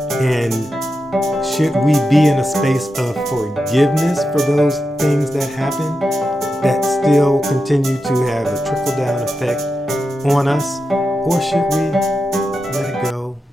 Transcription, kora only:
Already playing: D3 B3 G4 D5 E5
0.10 C3
0.51 A4
0.72 E4
1.12 G3
1.32 C4
1.53 A4
1.74 G3
1.94 G4
2.14 G3
2.54 G2
2.95 E5
3.16 B3
3.56 D3
3.77 G4
3.96 E5
4.17 D3
4.37 D5
4.58 D3
5.00 C3
5.40 A4
5.61 E4
6.01 G3
6.21 C4
6.42 A4
6.62 G3
6.83 G4
7.02 G3
7.43 G2
7.85 E5
8.04 B3
8.45 D3
8.66 G4
8.87 E5
9.07 D3
9.27 D5
9.47 D3
9.88 C3
10.29 A4
10.49 E4
10.90 G3
11.32 C4
11.52 G3
11.72 G4
11.93 G3
12.33 G2
12.54 F#5
12.64 E5
12.74 D5
12.84 F#5
12.94 B3 G5
13.04 E5

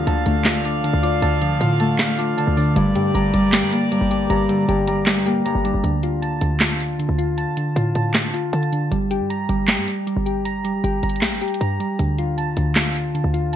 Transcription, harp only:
Already playing: F3 A#3 D4
0.06 D3
0.26 A3
0.45 D3
0.65 D4
0.84 D3
1.03 D5
1.22 D3
1.42 F3
1.61 D3
1.80 A3
1.99 D3
2.18 D4
2.38 D3
2.57 D5
2.76 G2
2.95 D3
3.15 G2
3.34 G3
3.53 G2
3.72 A#3
3.91 G2
4.11 D4
4.30 G2
4.49 D3
4.68 G2
4.87 G3
5.07 G2
5.26 A#3
5.45 G2
5.65 D4

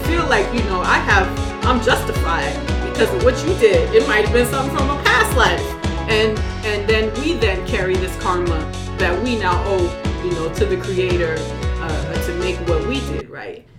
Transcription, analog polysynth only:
0.05 C#4 F#4 A4 C#5
0.45 C#4 F#4 A4 C#5
0.97 C#4 F#4 A4 C#5
1.37 C#4 F#4 A4 C#5
1.76 C#4 F#4 A4 C#5
2.16 D4 F#4 B4 C#5
2.55 D4 F#4 B4 C#5
3.08 D4 F#4 B4 C#5
3.47 D4 F#4 B4 C#5
3.87 D4 F#4 B4 C#5
4.26 C#4 E4 G#4 C#5
4.66 C#4 E4 G#4 C#5
5.18 C#4 E4 G#4 C#5
5.58 C#4 E4 G#4 C#5
5.97 C#4 E4 G#4 C#5
6.37 C#4 F#4 A4 C#5
6.76 C#4 F#4 A4 C#5
7.29 C#4 F#4 A4 C#5
7.68 C#4 F#4 A4 C#5
8.08 C#4 F#4 A4 C#5
8.47 C#4 F#4 A4 C#5
8.87 C#4 F#4 A4 C#5
9.39 C#4 F#4 A4 C#5
9.79 C#4 F#4 A4 C#5
10.18 C#4 F#4 A4 C#5
10.58 D4 F#4 B4 C#5
10.97 D4 F#4 B4 C#5
11.50 D4 F#4 B4 C#5
11.89 D4 F#4 B4 C#5
12.29 D4 F#4 B4 C#5
12.68 C#4 E4 G#4 C#5
13.08 C#4 E4 G#4 C#5

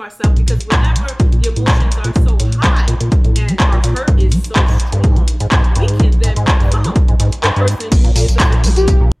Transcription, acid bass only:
0.37 A#2
0.48 A#2
0.72 A2
0.84 A#2
0.96 A#3
1.20 A#2
1.33 A#2
1.57 A2
1.68 A#2
1.81 A#3
2.04 A#2
2.16 A#2
2.40 A2
2.53 A#2
2.64 A#3
2.88 A#2
3.01 A#2
3.25 A2
3.36 A#2
3.48 A#3
3.72 A#2
3.84 A#2
4.08 G2
4.21 G#2
4.32 G#3
4.56 G#2
4.69 G#2
4.93 G2
5.04 G#2
5.16 G#3
5.41 G#2
5.52 G#2
5.76 G2
5.89 G#2
6.00 G#3
6.24 G#2
6.37 G#2
6.60 G2
6.72 G#2
6.84 G#3
7.08 G#2
7.20 G#2
7.44 G2
7.56 G2
7.68 G#2
8.04 A#2
8.16 A#2
8.40 A2
8.52 A#2
8.64 A#3
8.88 A#2
9.00 A#2

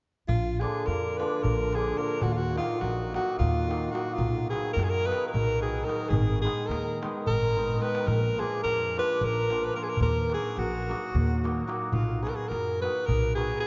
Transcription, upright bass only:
0.28 A#1
0.87 F2
1.44 A#1
2.23 D#2
2.82 A#1
3.40 D#2
4.18 B1
4.76 F#2
5.34 B1
6.10 G#1
6.69 D#2
7.29 G#1
8.07 A#1
8.64 F2
9.21 A#1
10.00 D#2
10.58 A#1
11.15 D#2
11.93 B1
12.51 F#2
13.09 B1

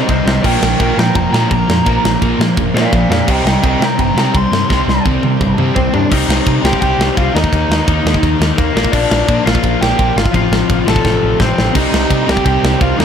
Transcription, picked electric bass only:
0.09 C2
0.26 C2
0.44 A#1
0.62 A#1
0.80 A#1
0.98 A#2
1.15 F1
1.33 A#2
1.52 A#1
1.69 F2
1.87 A#1
2.04 A#1
2.22 A#1
2.39 A#2
2.58 F1
2.74 A#2
2.93 A#1
3.09 F2
3.28 C2
3.44 C2
3.64 C2
3.80 C3
3.99 G1
4.16 C3
4.34 C2
4.52 G2
4.71 C2
4.87 C2
5.06 C2
5.24 C3
5.41 G1
5.58 C3
5.76 C2
5.94 G2
6.12 C2
6.28 C2
6.47 C3
6.63 C2
6.82 C2
6.98 C2
7.18 C2
7.35 D#2
7.53 D#2
7.69 D#2
7.88 D#2
8.05 D#2
8.23 D#2
8.40 D#2
8.59 D#2
8.75 A#1
8.93 A#1
9.11 A#1
9.29 A#2
9.46 A#1
9.64 A#1
9.81 A#1
9.99 A#1
10.16 G#1
10.34 A1
10.50 A1
10.70 A1
10.87 A1
11.05 A1
11.23 A1
11.40 A1
11.58 A1
11.76 C2
11.93 C2
12.11 C3
12.29 C2
12.46 C2
12.63 C2
12.81 C2
12.99 D#2

